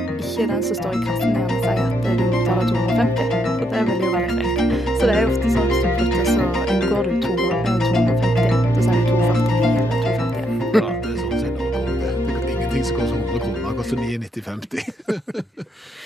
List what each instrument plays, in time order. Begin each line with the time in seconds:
Already playing: double bass F2, string section A#3 D#4, vibraphone C4, marimba D#5
0.08 cello D#3, marimba A#4
0.22 cello C3, vibraphone F4, marimba D5
0.35 cello A#3, vibraphone D#4, violin A#5
0.50 cello C3, vibraphone F4, marimba C5
0.63 cello C4, marimba D5
0.77 double bass A#1, cello E3, string section D4 C5, marimba F5
0.92 cello A#3, vibraphone E4, violin E6
1.06 cello E3, vibraphone E4, marimba C5, violin A#5
1.20 cello A#3, vibraphone D4, marimba E5, violin F5
1.35 cello C3, marimba C5
1.48 cello C4, vibraphone A#4, violin A#5
1.62 cello F3, vibraphone E4, marimba E5, violin F5
1.76 cello E3, vibraphone C4, marimba A#4, violin E6
1.90 cello C3, marimba D5
2.04 cello A#3, vibraphone F4, violin E5
2.18 cello C3, vibraphone E4, marimba C5, violin A#5
2.32 cello C4, vibraphone F4, marimba D5, violin C6
2.46 cello E3, marimba F5
2.60 cello A#3, vibraphone E4, violin E6
2.74 cello E3, vibraphone E4, marimba C5, violin A#5
2.88 cello A#3, vibraphone D4, marimba E5, violin F5
3.02 cello C3, marimba C5
3.16 cello C4, vibraphone A#4, violin A#5
3.30 cello F3, vibraphone E4, marimba E5, violin F5
3.44 cello E3, vibraphone C4, marimba A#4, violin E6
3.59 cello C3, marimba D5
3.72 cello A#3, vibraphone F4, violin E5
3.86 cello C3, vibraphone E4, marimba C5, violin A#5
4.00 cello C4, vibraphone F4, marimba D5, violin C6
4.14 double bass C2, cello F3, string section F4 A#4, marimba F5
4.28 cello A#3, vibraphone F4, violin F6
4.42 cello F3, vibraphone F4, marimba A#4, violin A#5
4.56 cello A#3, vibraphone D4, marimba D5, violin G5
4.70 cello C3, marimba A#4
4.84 cello C4, vibraphone A#4, violin A#5
4.98 cello G3, vibraphone F4, marimba D5, violin G5
5.12 cello F3, vibraphone C4, marimba G4, violin F6
5.26 cello C3, marimba C5
5.40 cello A#3, vibraphone G4
5.54 cello C3, vibraphone F4, marimba A#4, violin A#5
5.69 cello C4, vibraphone G4, marimba C5, violin C6
5.82 cello F3, marimba F5
5.97 cello A#3, vibraphone F4, violin F6
6.11 cello F3, vibraphone F4, marimba A#4, violin A#5
6.25 cello A#3, vibraphone D4, marimba D5, violin G5
6.39 cello C3, marimba A#4
6.53 cello C4, vibraphone A#4, violin A#5
6.67 cello G3, vibraphone F4, marimba D5, violin G5
6.81 cello F3, vibraphone C4, marimba G4, violin F6
6.94 cello C3, marimba C5
7.09 cello A#3, vibraphone G4
7.22 cello C3, vibraphone F4, marimba A#4, violin A#5
7.37 cello C4, vibraphone G4, marimba C5, violin C6
7.50 double bass A#1, cello E3, string section D4 C5, marimba F5
7.64 cello A#3, vibraphone E4, violin E6
7.79 cello E3, vibraphone E4, marimba C5, violin A#5
7.93 cello A#3, vibraphone D4, marimba E5, violin F5
8.07 cello C3, marimba C5
8.21 cello C4, vibraphone A#4, violin A#5
8.35 cello F3, vibraphone E4, marimba E5, violin F5
8.49 cello E3, vibraphone C4, marimba A#4, violin E6
8.64 cello C3, marimba D5
8.77 cello A#3, vibraphone F4
8.91 cello C3, vibraphone E4, marimba C5, violin A#5
9.05 cello C4, vibraphone F4, marimba D5
9.19 cello E3, marimba F5
9.34 cello A#3, vibraphone E4, violin E6
9.48 cello E3, vibraphone E4, marimba C5, violin A#5
9.62 cello A#3, vibraphone D4, marimba E5, violin F5
9.76 cello C3, marimba C5
9.89 cello C4, vibraphone A#4, violin A#5
10.04 cello F3, vibraphone E4, marimba E5, violin F5
10.18 cello E3, vibraphone C4, marimba A#4, violin E6
10.32 cello C3, marimba D5
10.46 cello A#3, vibraphone F4
10.60 cello C3, vibraphone E4, marimba C5, violin A#5
10.73 cello C4, vibraphone F4, marimba D5
10.87 double bass C2, cello F3, string section F4 A#4, marimba F5
11.02 cello A#3, vibraphone F4, violin F6
11.15 cello F3, vibraphone F4, marimba A#4, violin A#5
11.29 cello A#3, vibraphone D4, marimba D5, violin G5
11.44 cello C3, marimba A#4
11.58 cello C4, vibraphone A#4, violin A#5
11.72 cello G3, vibraphone F4, marimba D5, violin G5
11.86 cello F3, vibraphone C4, marimba G4, violin F6
12.00 cello C3, marimba C5
12.14 cello A#3, vibraphone G4
12.28 cello C3, vibraphone F4, marimba A#4, violin A#5
12.42 cello C4, vibraphone G4, marimba C5
12.56 cello F3, marimba F5
12.70 cello A#3, vibraphone F4, violin F6
12.84 cello F3, vibraphone F4, marimba A#4, violin A#5
12.98 cello A#3, vibraphone D4, marimba D5, violin G5
13.12 cello C3, marimba A#4
13.26 cello C4, vibraphone A#4, violin A#5
13.40 cello G3, vibraphone F4, marimba D5, violin G5
13.54 cello F3, vibraphone C4, marimba G4, violin F6
13.68 cello C3, marimba C5
13.83 cello A#3, vibraphone G4
13.96 cello C3, vibraphone F4, marimba A#4, violin A#5